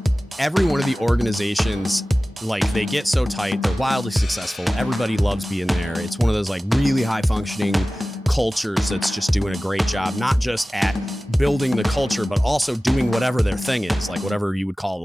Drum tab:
CC |----------------|----------------|x---------------|----------------|
HH |xxoxxxoxxxo-xxox|xxoxxxoxxxoxxxox|xxoxxxoxxxo-xxox|xxoxxxoxxxo-xxox|
CP |----x-x-----x---|----x-------x---|----x-x-----x---|----x-------x---|
SD |----o-------o---|----o-------o---|----o-------o---|----o-------o---|
T1 |-----o---o----o-|-----o---o-o--o-|-----o---o----o-|-----o---o-o--o-|
BD |o---o---o---o---|o---o---o---o---|o---o---o---o---|o---o---o---o---|

CC |----------------|----------------|----------------|
HH |xxoxxxoxxxo-xxox|xxoxxxoxxxo-xxox|xxoxxxoxxxo-xxox|
CP |----x-x-----x---|----x-------x---|----x-x-----x---|
SD |----o-------o---|----o-------o---|----o-------o---|
T1 |-----o---o----o-|-----o---o-o--o-|-----o---o----o-|
BD |o---o---o---o---|o---o---o---o---|o---o---o---o---|